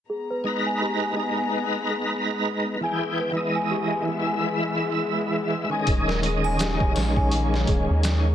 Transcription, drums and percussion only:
5.87 kick, closed hi-hat
6.09 snare
6.23 closed hi-hat
6.44 triangle
6.59 snare, closed hi-hat, maracas
6.80 kick
6.96 snare, closed hi-hat, triangle
7.16 kick
7.31 closed hi-hat
7.54 snare
7.67 kick, closed hi-hat
8.03 snare, closed hi-hat, maracas

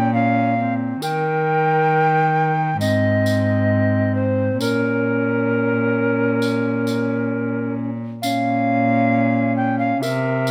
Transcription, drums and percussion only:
1.02 tambourine
2.81 tambourine
3.26 tambourine
4.61 tambourine
6.42 tambourine
6.87 tambourine
8.23 tambourine
10.03 tambourine
10.47 tambourine

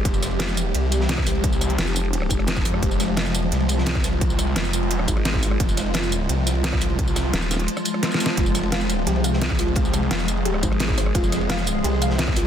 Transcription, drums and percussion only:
0.05 kick, closed hi-hat, ride
0.14 ride, tambourine
0.23 cross-stick, snare, closed hi-hat, ride, tambourine
0.31 ride
0.39 snare, closed hi-hat, ride
0.49 tambourine
0.57 closed hi-hat, ride, tambourine
0.75 closed hi-hat, ride
0.92 closed hi-hat, ride, tambourine
1.01 snare
1.09 snare, closed hi-hat, ride
1.18 kick, cross-stick
1.26 snare, open hi-hat, ride, tambourine
1.35 ride
1.44 kick, closed hi-hat, ride
1.52 tambourine
1.61 cross-stick, closed hi-hat, ride, tambourine
1.69 closed hi-hat, ride
1.79 snare, closed hi-hat, ride
1.87 tambourine
1.95 closed hi-hat, ride, tambourine
2.05 ride
2.13 closed hi-hat, ride
2.22 cross-stick
2.30 kick, closed hi-hat, ride, tambourine
2.39 cross-stick, ride
2.47 snare, closed hi-hat, ride
2.57 kick, tambourine
2.65 open hi-hat, ride, tambourine
2.74 cross-stick
2.83 kick, closed hi-hat, ride
2.91 ride, tambourine
3.00 cross-stick, snare, closed hi-hat, ride, tambourine
3.08 ride
3.17 snare, closed hi-hat, ride
3.26 tambourine
3.35 closed hi-hat, ride, tambourine
3.42 ride
3.52 snare, closed hi-hat, ride
3.60 ride
3.69 closed hi-hat, ride, tambourine
3.78 snare
3.86 snare, closed hi-hat, ride
3.95 kick, cross-stick
4.04 snare, open hi-hat, ride, tambourine
4.13 ride
4.21 kick, closed hi-hat, ride
4.30 tambourine
4.39 cross-stick, closed hi-hat, ride, tambourine
4.47 ride
4.56 snare, closed hi-hat, ride
4.65 tambourine
4.73 closed hi-hat, ride, tambourine
4.83 ride
4.91 closed hi-hat, ride
4.99 cross-stick
5.08 kick, closed hi-hat, ride, tambourine
5.17 cross-stick, ride
5.25 snare, closed hi-hat, ride
5.34 kick
5.42 snare, open hi-hat, ride, tambourine
5.51 cross-stick
5.60 kick, closed hi-hat, ride
5.69 ride, tambourine
5.77 cross-stick, snare, closed hi-hat, ride, tambourine
5.86 ride
5.94 snare, closed hi-hat, ride
6.03 tambourine
6.12 closed hi-hat, ride, tambourine
6.29 closed hi-hat, ride
6.47 snare, closed hi-hat, ride, tambourine
6.55 ride
6.64 snare, closed hi-hat, ride
6.73 kick, cross-stick
6.81 snare, open hi-hat, ride, tambourine
6.90 ride
6.99 kick, closed hi-hat, ride
7.08 tambourine
7.16 cross-stick, snare, closed hi-hat, ride, tambourine
7.34 snare, closed hi-hat, ride
7.42 tambourine
7.51 snare, closed hi-hat, ride, tambourine
7.59 closed hi-hat, ride
7.68 closed hi-hat, ride
7.77 cross-stick, tambourine
7.85 closed hi-hat, ride, tambourine
7.94 cross-stick, ride
8.03 snare, closed hi-hat, ride
8.11 snare, ride, tambourine
8.20 snare, open hi-hat, ride, tambourine
8.26 snare
8.37 kick, closed hi-hat, ride
8.46 ride, tambourine
8.54 cross-stick, snare, closed hi-hat, ride, tambourine
8.63 ride
8.72 snare, closed hi-hat, ride
8.81 tambourine
8.90 closed hi-hat, ride, tambourine
8.99 ride
9.06 snare, closed hi-hat, ride
9.16 ride
9.24 closed hi-hat, ride, tambourine
9.33 snare
9.42 snare, closed hi-hat, ride
9.50 kick, cross-stick
9.59 snare, open hi-hat, ride, tambourine
9.68 ride
9.75 kick, closed hi-hat, ride
9.85 tambourine
9.94 cross-stick, closed hi-hat, ride, tambourine
10.03 ride
10.11 snare, closed hi-hat, ride
10.20 tambourine
10.28 closed hi-hat, ride, tambourine
10.37 ride
10.45 closed hi-hat, ride
10.54 cross-stick
10.63 kick, closed hi-hat, ride, tambourine
10.72 cross-stick, ride
10.79 snare, closed hi-hat, ride
10.89 kick
10.98 snare, open hi-hat, ride, tambourine
11.06 cross-stick
11.15 kick, closed hi-hat, ride
11.23 ride, tambourine
11.32 cross-stick, snare, closed hi-hat, ride, tambourine
11.41 ride
11.49 snare, closed hi-hat, ride
11.58 tambourine
11.66 closed hi-hat, ride, tambourine
11.84 closed hi-hat, ride
12.02 closed hi-hat, ride, tambourine
12.10 snare
12.18 snare, closed hi-hat, ride
12.28 kick, cross-stick
12.36 snare, open hi-hat, ride, tambourine

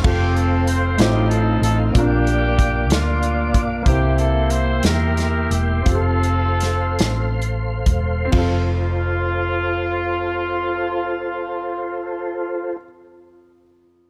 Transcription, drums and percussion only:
0.04 kick, crash
0.37 closed hi-hat
0.67 closed hi-hat
0.98 snare, closed hi-hat
1.31 closed hi-hat
1.63 closed hi-hat
1.95 kick, closed hi-hat
2.27 closed hi-hat
2.59 kick, closed hi-hat
2.90 snare, closed hi-hat
3.23 closed hi-hat
3.54 kick, closed hi-hat
3.86 kick, closed hi-hat
4.18 closed hi-hat
4.50 closed hi-hat
4.83 snare, closed hi-hat
5.17 snare, closed hi-hat
5.51 closed hi-hat
5.86 kick, closed hi-hat
6.23 closed hi-hat
6.60 snare, closed hi-hat
6.99 snare, closed hi-hat
7.42 closed hi-hat
7.86 kick, closed hi-hat
8.32 kick, crash

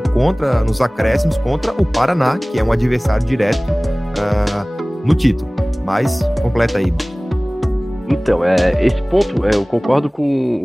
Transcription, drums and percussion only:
0.05 kick, closed hi-hat
0.53 kick
0.68 closed hi-hat
1.16 kick
1.31 closed hi-hat
1.63 snare
1.79 kick
1.94 cross-stick, snare, closed hi-hat
2.42 snare
2.58 kick, closed hi-hat
3.05 kick
3.21 closed hi-hat
3.52 kick, snare
3.68 kick
3.84 closed hi-hat
4.16 snare
4.32 kick
4.47 cross-stick, snare, closed hi-hat
5.10 kick, closed hi-hat
5.58 kick
5.73 closed hi-hat
6.21 kick
6.37 closed hi-hat
6.69 snare
6.84 kick
7.00 cross-stick, snare, closed hi-hat
7.32 kick
7.63 kick, closed hi-hat
8.11 kick
8.26 closed hi-hat
8.58 kick, snare
8.73 kick
8.89 closed hi-hat
9.21 snare
9.37 kick
9.52 cross-stick, snare, closed hi-hat

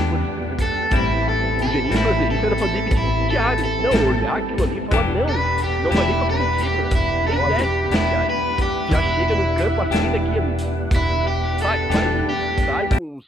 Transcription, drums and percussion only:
0.59 kick, closed hi-hat
0.91 kick, closed hi-hat
1.59 closed hi-hat
1.92 snare, closed hi-hat
2.58 closed hi-hat
2.91 kick, closed hi-hat
3.58 closed hi-hat
3.91 snare, closed hi-hat
4.58 kick, snare, closed hi-hat
4.91 kick, closed hi-hat
5.58 closed hi-hat
5.92 snare, closed hi-hat
6.58 closed hi-hat
6.91 kick, closed hi-hat
7.59 closed hi-hat
7.91 snare, closed hi-hat
8.58 kick, closed hi-hat
8.91 kick, closed hi-hat
9.58 closed hi-hat
9.92 snare, closed hi-hat
10.59 closed hi-hat
10.91 kick, closed hi-hat
11.58 closed hi-hat
11.91 snare, closed hi-hat
12.58 kick, snare, closed hi-hat
12.91 kick, closed hi-hat

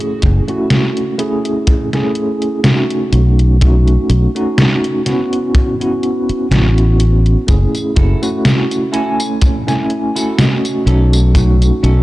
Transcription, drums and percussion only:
0.00 closed hi-hat
0.22 kick, closed hi-hat
0.48 closed hi-hat
0.70 snare, closed hi-hat
0.97 closed hi-hat
1.19 closed hi-hat
1.45 closed hi-hat
1.67 kick, closed hi-hat
1.93 snare, closed hi-hat
2.15 closed hi-hat
2.42 closed hi-hat
2.64 snare, closed hi-hat
2.90 closed hi-hat
3.13 closed hi-hat
3.39 closed hi-hat
3.61 kick, closed hi-hat
3.87 closed hi-hat
4.10 closed hi-hat
4.36 closed hi-hat
4.58 snare, closed hi-hat
4.84 closed hi-hat
5.06 snare, closed hi-hat
5.33 closed hi-hat
5.55 kick, closed hi-hat
5.81 closed hi-hat
6.03 closed hi-hat
6.29 closed hi-hat
6.52 snare, closed hi-hat
6.78 closed hi-hat
7.00 closed hi-hat
7.26 closed hi-hat
7.48 kick, closed hi-hat, tambourine
7.75 closed hi-hat, tambourine
7.96 kick, closed hi-hat
8.23 closed hi-hat, tambourine
8.45 snare, closed hi-hat, tambourine
8.71 closed hi-hat, tambourine
8.94 closed hi-hat
9.20 closed hi-hat, tambourine
9.42 kick, closed hi-hat, tambourine
9.68 snare, closed hi-hat, tambourine
9.90 closed hi-hat
10.16 closed hi-hat, tambourine
10.38 snare, closed hi-hat, tambourine
10.65 closed hi-hat, tambourine
10.87 closed hi-hat
11.13 closed hi-hat, tambourine
11.35 kick, closed hi-hat, tambourine
11.62 closed hi-hat, tambourine
11.84 closed hi-hat

